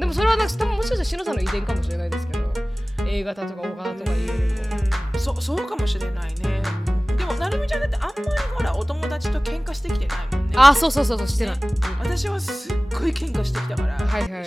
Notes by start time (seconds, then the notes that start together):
Already playing: B1 F#3 F#4
0.18 B1 G#3 G#4, kick, closed hi-hat
0.29 clap
0.39 A#3 A#4, cross-stick, closed hi-hat, open hi-hat
0.47 B2, closed hi-hat
0.54 closed hi-hat
0.61 D#1 G#3 G#4, kick, closed hi-hat
0.83 A#3 A#4, closed hi-hat
0.93 D#1, kick
1.04 closed hi-hat
1.11 closed hi-hat
1.19 closed hi-hat
1.26 G#3 G#4, closed hi-hat
1.33 D#1, kick, closed hi-hat
1.40 closed hi-hat
1.47 clap, closed hi-hat
1.58 F#1
1.69 D#2 A#3 A#4, kick, closed hi-hat
1.76 closed hi-hat
1.83 closed hi-hat
1.91 closed hi-hat
2.12 B3 B4, cross-stick, closed hi-hat
2.34 D#1 G#3 G#4, kick, closed hi-hat
2.55 A#3 A#4, closed hi-hat
2.77 F#1, closed hi-hat
2.88 closed hi-hat
2.98 D#1 G#3 G#4, kick, closed hi-hat
3.42 F#3 F#4
3.63 G#3 G#4
3.85 A#3 A#4
4.06 G#1 G#3 G#4, kick, closed hi-hat, crash
4.28 A#3 A#4, closed hi-hat
4.39 G#1, kick
4.49 closed hi-hat
4.57 closed hi-hat
4.64 closed hi-hat
4.71 G#3 G#4, closed hi-hat
4.78 G#1, kick, closed hi-hat
4.86 closed hi-hat
4.93 clap, closed hi-hat
5.14 D#2 A#3 A#4, kick, closed hi-hat
5.21 closed hi-hat
5.29 closed hi-hat
5.36 closed hi-hat
5.58 B3 B4, cross-stick, closed hi-hat
5.79 G#1 G#3 G#4, kick, closed hi-hat
6.01 A#3 A#4, closed hi-hat
6.22 closed hi-hat
6.29 closed hi-hat
6.37 closed hi-hat
6.44 G#2 G#3 G#4, kick, closed hi-hat
6.65 clap, closed hi-hat
6.87 G#1 F#3 F#4, kick, closed hi-hat
7.08 G#1 G#3 G#4, kick, closed hi-hat
7.19 clap
7.30 A#3 A#4, cross-stick, closed hi-hat, open hi-hat
7.37 G#2, closed hi-hat
7.44 closed hi-hat
7.52 D#1 G#3 G#4, kick, closed hi-hat
7.73 A#3 A#4, closed hi-hat
7.84 D#1, kick
7.95 closed hi-hat
8.02 closed hi-hat
8.09 closed hi-hat
8.16 G#3 G#4, closed hi-hat
8.24 D#1, kick, closed hi-hat
8.31 closed hi-hat
8.38 clap, closed hi-hat
8.49 F#1
8.60 D#2 A#3 A#4, kick, closed hi-hat
8.67 closed hi-hat
8.74 closed hi-hat
8.81 closed hi-hat
9.03 B3 B4, cross-stick, closed hi-hat
9.24 D#1 G#3 G#4, kick, closed hi-hat
9.46 A#3 A#4, closed hi-hat
9.68 F#1, closed hi-hat
9.78 closed hi-hat
9.89 D#1 G#3 G#4, kick, closed hi-hat
10.11 clap, closed hi-hat
10.32 D#2 F#3 F#4, kick, closed hi-hat
10.54 D#1 G#3 G#4, kick, closed hi-hat
10.75 A#3 A#4, cross-stick, closed hi-hat, open hi-hat
10.81 closed hi-hat
10.86 closed hi-hat
10.92 closed hi-hat
10.97 B1 G#3 G#4, kick, closed hi-hat
11.19 A#3 A#4, closed hi-hat
11.29 B1, kick
11.40 closed hi-hat
11.47 closed hi-hat
11.55 closed hi-hat
11.62 G#3 G#4, closed hi-hat
11.69 B1, kick, closed hi-hat
11.76 closed hi-hat
11.83 clap, closed hi-hat
12.05 F#2 A#3 A#4, kick, closed hi-hat
12.12 closed hi-hat
12.19 closed hi-hat
12.27 closed hi-hat
12.48 B3 B4, cross-stick, closed hi-hat
12.70 B1 G#3 G#4, kick, closed hi-hat
12.91 A#3 A#4, closed hi-hat
13.13 closed hi-hat
13.20 closed hi-hat
13.27 closed hi-hat
13.34 B2 G#3 G#4, kick, closed hi-hat
13.56 clap, closed hi-hat
13.77 B1 F#3 F#4, kick, closed hi-hat
13.99 B1 G#3 G#4, kick, closed hi-hat
14.10 clap
14.21 A#3 A#4, cross-stick, closed hi-hat, open hi-hat